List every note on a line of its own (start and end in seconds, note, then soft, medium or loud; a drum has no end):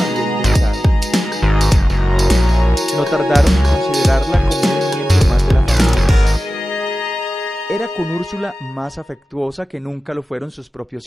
0.00 1.68 G#3 medium
0.00 1.68 D#4 medium
0.00 4.01 F#4 medium
0.00 2.63 G#4 medium
0.00 1.68 B4 medium
0.00 2.48 D#5 medium
0.00 3.61 A#5 medium
0.16 tambourine soft
0.44 0.54 G#1 loud
0.44 closed hi-hat soft
0.44 tambourine medium
0.55 kick loud
0.55 closed hi-hat medium
0.55 tambourine medium
0.73 tambourine soft
0.84 kick loud
0.84 cross-stick soft
1.02 closed hi-hat medium
1.02 tambourine medium
1.14 snare loud
1.14 closed hi-hat medium
1.14 tambourine medium
1.32 cross-stick medium
1.32 tambourine soft
1.43 1.70 G#1 medium
1.61 closed hi-hat medium
1.61 tambourine medium
1.71 1.87 F#1 medium
1.71 6.05 E4 medium
1.71 6.09 F#4 medium
1.71 6.05 A#4 medium
1.71 kick loud
1.71 closed hi-hat medium
1.71 tambourine medium
1.90 2.28 F#1 loud
1.90 tambourine soft
2.10 6.09 C#5 medium
2.19 closed hi-hat medium
2.19 tambourine medium
2.30 2.74 A#1 medium
2.30 snare loud
2.30 closed hi-hat medium
2.30 tambourine medium
2.40 6.09 G#5 medium
2.49 tambourine soft
2.77 closed hi-hat medium
2.77 tambourine medium
2.88 closed hi-hat medium
2.88 tambourine medium
3.06 cross-stick medium
3.06 tambourine soft
3.35 3.74 C#2 loud
3.35 kick medium
3.35 closed hi-hat medium
3.35 tambourine medium
3.47 snare loud
3.47 closed hi-hat medium
3.47 tambourine medium
3.65 cross-stick medium
3.65 tambourine soft
3.94 closed hi-hat soft
3.94 tambourine medium
4.05 6.06 G#4 medium
4.05 kick loud
4.05 closed hi-hat medium
4.05 tambourine medium
4.22 tambourine soft
4.34 4.49 F#1 loud
4.34 kick medium
4.51 closed hi-hat medium
4.51 tambourine medium
4.62 snare loud
4.62 closed hi-hat medium
4.62 tambourine medium
4.81 tambourine soft
4.92 cross-stick soft
4.92 closed hi-hat soft
5.10 5.19 F#2 loud
5.10 closed hi-hat medium
5.10 tambourine medium
5.21 5.65 F#1 medium
5.21 kick medium
5.21 closed hi-hat medium
5.21 tambourine medium
5.39 closed hi-hat soft
5.39 tambourine soft
5.50 kick loud
5.50 cross-stick soft
5.68 5.94 A#1 loud
5.68 closed hi-hat soft
5.68 tambourine medium
5.71 closed hi-hat soft
5.74 closed hi-hat soft
5.77 snare loud
5.77 closed hi-hat soft
5.80 closed hi-hat medium
5.80 tambourine medium
5.84 closed hi-hat soft
5.89 closed hi-hat soft
5.93 6.08 F#1 loud
5.93 closed hi-hat soft
5.93 tambourine soft
5.98 cross-stick medium
6.08 6.36 G#1 medium
6.08 6.35 G#3 medium
6.08 6.32 B3 medium
6.08 6.35 D#4 medium
6.08 6.32 D#4 medium
6.08 6.35 F#4 medium
6.08 6.32 F#4 medium
6.08 8.38 G#4 medium
6.08 6.32 A#4 loud
6.08 6.35 B4 medium
6.08 kick loud
6.08 crash medium
6.20 8.38 D#5 medium
6.27 tambourine medium
6.59 8.67 A#5 medium